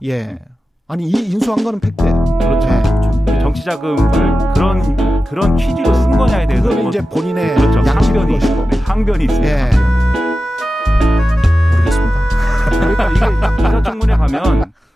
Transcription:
1.14 snare
1.41 snare
1.57 snare
1.83 mid tom
1.98 sub bass E1, clav E2, trombone E4, closed hi-hat
2.26 tonewheel organ E2 B2, closed hi-hat
2.40 tonewheel organ G#3 B3 E4, clean electric guitar B3 E4 G#4, closed hi-hat
2.69 sub bass F#1, tonewheel organ E2 B2, clav F#2
2.84 sub bass G#1, clav G#2, kick, cross-stick, closed hi-hat
3.12 tonewheel organ E2 B2, closed hi-hat
3.27 tonewheel organ G#3 B3 E4, clean electric guitar B3 E4 G#4, closed hi-hat
3.54 tonewheel organ E2 B2
3.70 trombone C#4, closed hi-hat
3.97 sub bass A1, clav A2, tonewheel organ A2 E3, closed hi-hat
4.12 sub bass E1, clav E2, tonewheel organ A3 C#4 E4, clean electric guitar C#4 E4 A4, cross-stick, closed hi-hat
4.40 tonewheel organ C#4 E4, closed hi-hat
4.55 sub bass F#1, clav F#2, kick, cross-stick, closed hi-hat
4.82 tonewheel organ A2 E3, closed hi-hat
4.98 tonewheel organ A3 C#4 E4, clean electric guitar C#4 E4 A4, closed hi-hat
5.26 closed hi-hat
5.41 sub bass E1, clav E2, trombone E4, closed hi-hat
5.70 tonewheel organ E2 B2, closed hi-hat
5.84 sub bass B1, clav B2, tonewheel organ G#3 B3 E4, clean electric guitar B3 E4 G#4, closed hi-hat
6.12 sub bass G#1, tonewheel organ E2 B2, clav G#2, closed hi-hat
6.28 kick, cross-stick, closed hi-hat
6.55 tonewheel organ E2 B2, closed hi-hat
6.70 tonewheel organ G#3 B3 E4, clean electric guitar B3 E4 G#4, closed hi-hat
6.99 tonewheel organ E2 B2, closed hi-hat
7.14 trombone A4, snare
7.42 tonewheel organ A2 E3
7.56 sub bass A1, clav A2, tonewheel organ A3 C#4 E4, clean electric guitar C#4 E4 A4, snare
7.84 tonewheel organ A2 E3, snare
8.00 sub bass E1, clav E2, kick, snare
8.27 tonewheel organ A2 E3
8.42 tonewheel organ A3 C#4 E4, clean electric guitar C#4 E4 A4, snare
8.69 tonewheel organ A2 E3, muted clean electric guitar stroke, snare
8.86 sub bass E1, closed hi-hat
9.14 closed hi-hat
9.28 clean electric guitar B3 E4 G#4, closed hi-hat
9.58 closed hi-hat
9.72 sub bass B1, kick, cross-stick, closed hi-hat
9.76 melodica B4
10.00 closed hi-hat
10.14 clean electric guitar B3 E4 G#4, closed hi-hat
10.58 melodica D#5, closed hi-hat
10.85 sub bass G#1, closed hi-hat
11.00 sub bass A1, clean electric guitar C#4 E4 A4, closed hi-hat
11.18 melodica C#5
11.29 melodica D#5, closed hi-hat
11.36 melodica C#5
11.44 sub bass E2, kick, cross-stick, closed hi-hat
11.72 closed hi-hat
11.86 sub bass F#1, clean electric guitar C#4 E4 A4, closed hi-hat
11.90 melodica B4
12.30 sub bass E1, closed hi-hat
12.58 closed hi-hat
12.71 sub bass F#1, clean electric guitar B3 E4 G#4, closed hi-hat
13.15 sub bass G#1, kick, cross-stick, closed hi-hat
13.44 closed hi-hat
13.58 sub bass G#1, clean electric guitar B3 E4 G#4, closed hi-hat
14.01 sub bass A1, closed hi-hat
14.28 closed hi-hat
14.44 sub bass G#1, clean electric guitar C#4 E4 A4, cross-stick, closed hi-hat

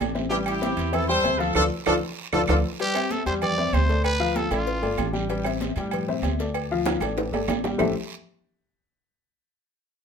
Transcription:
Already playing: upright piano A3 A4 D5
0.00 upright bass A1, cowbell, high conga, low timbale, low agogo
0.15 upright piano C4 C5 E5, high conga, short guiro
0.30 upright piano G3 G4 G5, horn section E4 G4, cowbell, high conga, low agogo, long guiro
0.46 horn section E4 G4, cowbell, high conga, low agogo, claves
0.61 upright piano C4 C5 E5, cowbell, high conga, short guiro
0.77 upright bass E2, cowbell, low agogo, short guiro
0.92 upright piano C4 C5 E5, horn section E4 A4, cowbell, high conga, low conga, low agogo, long guiro, claves
1.08 upright piano G3 G4 G5, horn section A4 C5, high conga
1.24 upright bass D2, upright piano C4 C5 E5, cowbell, high conga, low agogo, short guiro
1.39 upright piano F3 F4 F5, horn section F4 A4, cowbell, high conga, short guiro
1.55 upright bass D2, horn section D4 F4 A4, upright piano F4 A4 D5, cowbell, low conga, high timbale, long guiro, claves
1.86 upright bass D2, horn section D4 F4 A4, upright piano F4 A4 D5, cowbell, low conga, high timbale, long guiro, claves
2.33 upright bass D2, horn section D4 F4 A4, upright piano F4 A4 D5, cowbell, low conga, high timbale, long guiro, claves
2.48 upright bass D2, horn section D4 F4 A4, upright piano F4 A4 D5, cowbell, low conga, high timbale, long guiro, claves
2.80 upright piano G3 G4 G5, trumpet G4, cowbell, high conga, low agogo, long guiro
2.94 upright piano C4 C5 E5, cowbell, high conga, low agogo, claves
3.11 trumpet A4, cowbell, high conga, short guiro
3.26 upright bass E2, upright piano G3 G4 G5, trumpet C5, cowbell, low agogo, short guiro
3.42 trumpet D5, cowbell, high conga, low conga, low agogo, long guiro, claves
3.58 upright piano C4 C5 E5, high conga, low conga
3.73 upright bass D2, trumpet C5, cowbell, high conga, low timbale, low agogo, short guiro
3.89 upright piano A3 A4 D5, cowbell, high conga, short guiro
4.04 trumpet B4, cowbell, high conga, low agogo, long guiro, claves
4.20 upright piano F3 F4 F5, high conga
4.35 trumpet A4, cowbell, high conga, low agogo, short guiro
4.50 upright bass A1, upright piano A3 A4 D5, trumpet F4, cowbell, high conga, low agogo, short guiro, claves
4.67 cowbell, long guiro
4.82 upright bass G1, upright piano A3 A4 D5, high conga, low agogo
4.98 upright bass A1, cowbell, high conga, low timbale, low agogo, short guiro, claves
5.13 upright piano G3 G4 G5, high conga, short guiro
5.29 upright piano G3 G4 G5, cowbell, high conga, low agogo, long guiro
5.44 upright piano C4 C5 E5, cowbell, high conga, low agogo, claves
5.60 cowbell, high conga, short guiro
5.76 upright bass A2, upright piano G3 G4 G5, cowbell, low agogo, short guiro
5.91 cowbell, high conga, low conga, low agogo, long guiro, claves
6.08 upright piano C4 C5 E5, high conga, low conga
6.22 upright bass D2, cowbell, high conga, low timbale, low agogo, short guiro
6.39 upright piano A3 A4 D5, cowbell, high conga, short guiro
6.54 cowbell, high conga, low agogo, long guiro, claves
6.70 upright piano F3 F4 F5, high conga
6.86 cowbell, high bongo, high conga, high timbale, low agogo, short guiro
7.00 upright bass A1, upright piano A3 A4 D5, cowbell, high bongo, high conga, low agogo, short guiro, claves
7.17 cowbell, high bongo, high conga, high timbale, long guiro
7.32 upright bass G1, upright piano A3 A4 D5, high conga, low timbale, low agogo
7.48 upright bass A1, cowbell, low bongo, high conga, low timbale, low agogo, short guiro, claves
7.64 upright piano G3 G4 G5, low bongo, high conga, low timbale, short guiro
7.78 upright bass A1, upright piano A3 E4 G4 A4 C5 E5, low bongo, low conga, low timbale, long guiro, claves

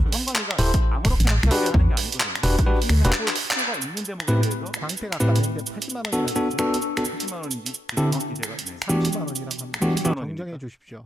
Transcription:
0.12 open hi-hat
0.28 closed hi-hat
0.35 clap
0.51 finger snap
0.59 fm bass D1, tine electric piano E4 G4 A4 C5, open hi-hat
0.74 kick, closed hi-hat
1.05 fm bass D1, finger snap, kick, open hi-hat
1.20 fm bass A1, closed hi-hat
1.28 clap
1.43 fm bass C2, finger snap, closed hi-hat
1.51 tine electric piano D4 F#4 G4 B4, open hi-hat
1.66 closed hi-hat
1.74 fm bass E2, kick
1.97 open hi-hat
2.12 closed hi-hat
2.20 clap
2.35 finger snap, closed hi-hat
2.43 fm bass E1, tine electric piano D4 F#4 G4 B4, open hi-hat
2.59 kick, closed hi-hat
2.66 tine electric piano D4 F#4 G4 B4
2.82 open hi-hat
2.89 fm bass D2, finger snap, open hi-hat
3.05 fm bass E1, tine electric piano D4 F#4 G4 B4, closed hi-hat
3.12 clap
3.28 clap, closed hi-hat
3.36 open hi-hat
3.51 clap, closed hi-hat
3.59 shaker
3.74 shaker
3.82 shaker
3.97 closed hi-hat, shaker
4.05 shaker
4.20 finger snap, shaker
4.28 tine electric piano A2 C4 E4 G4 B4, shaker
4.43 closed hi-hat, shaker
4.51 shaker
4.66 shaker
4.74 finger snap, shaker
4.89 closed hi-hat, shaker
4.97 shaker
5.12 finger snap, closed hi-hat, shaker
5.20 tine electric piano A2 C4 E4 G4 B4, shaker
5.36 closed hi-hat, shaker
5.44 shaker
5.59 shaker
5.67 shaker
5.82 closed hi-hat, shaker
5.90 shaker
6.05 finger snap, shaker
6.13 tine electric piano B3 D4 F#4 A4, shaker
6.28 closed hi-hat, shaker
6.36 tine electric piano B3 D4 F#4 A4, shaker
6.51 shaker
6.59 tine electric piano B3 D4 F#4 A4, finger snap, shaker
6.74 closed hi-hat, shaker
6.82 shaker
6.97 tine electric piano B3 D4 F#4 A4, finger snap, closed hi-hat, shaker
7.05 shaker
7.20 closed hi-hat, shaker
7.28 shaker
7.43 shaker
7.51 shaker
7.66 closed hi-hat, shaker
7.74 shaker
7.89 finger snap, shaker
7.97 tine electric piano D3 C4 E4 G4 A4, shaker
8.12 closed hi-hat, shaker
8.20 shaker
8.35 shaker
8.43 finger snap, shaker
8.59 closed hi-hat, shaker
8.66 shaker
8.82 finger snap, closed hi-hat, shaker
8.89 tine electric piano E3 B3 D4 F#4 G4, shaker
9.05 closed hi-hat, shaker
9.13 shaker
9.28 shaker
9.36 shaker
9.51 closed hi-hat, shaker
9.59 shaker
9.74 finger snap, shaker
9.82 tine electric piano E3 B3 D4 F#4 G4, shaker
9.97 closed hi-hat, shaker
10.05 tine electric piano E3 B3 D4 F#4 G4, shaker

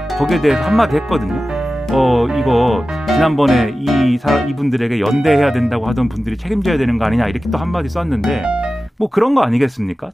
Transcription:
Already playing: analog synth bass G#1
0.09 grand piano F#3 F#4 G#4, cuban tres F#5, high conga
0.29 cuban tres D#5, high conga
0.49 analog synth bass D#2, grand piano D#3 D#4 D#5, high conga
0.69 high conga
0.89 analog synth bass B1, grand piano F#3 F#4 G#4, high conga
1.09 analog synth bass A#1, high conga
1.29 grand piano F3 F4 G#4, high conga
1.49 grand piano D3 D4 D5, high conga
1.69 high conga
1.89 grand piano F3 F4 G#4, high conga
2.09 analog synth bass D2, high conga
2.29 grand piano D3 D4 D5, high conga
2.48 grand piano F3 F4 G#4, high conga
2.68 analog synth bass D#2, high conga
2.88 grand piano D#3 D#4 D#5
3.07 analog synth bass D#2, grand piano D#4 F4 F#4, cuban tres D#5 F5 F#5, high conga
3.47 analog synth bass D#2, grand piano D#4 F4 F#4, cuban tres D#5 F5 F#5, high conga
3.87 analog synth bass D#2, grand piano D#4 F4 F#4, cuban tres D#5 F5 F#5, high conga
4.26 analog synth bass D#2, grand piano D#4 F4 F#4, cuban tres D#5 F5 F#5, high conga
4.67 high conga
4.86 high conga
5.06 grand piano F#5, high conga
5.26 analog synth bass F#2, grand piano F5, high conga
5.45 grand piano D#5, high conga
5.66 high conga
5.86 analog synth bass A#1, high conga
6.06 high conga
6.25 high conga
6.45 high conga
6.65 high conga
6.85 analog synth bass D2
7.05 high conga, low conga
7.25 high conga, low conga
7.45 analog synth bass D#2, high conga
7.65 high conga
7.85 high conga
8.05 high conga
8.24 grand piano F#5, high conga
8.44 analog synth bass A#1, grand piano F5, high conga
8.63 grand piano D#5, high conga
8.84 high conga

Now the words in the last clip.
거기에 대해서 한마디 했거든요. 어, 이거, 지난번에 이, 사, 이분들에게 연대해야 된다고 하던 분들이 책임져야 되는 거 아니냐, 이렇게 또 한마디 썼는데, 뭐 그런 거 아니겠습니까?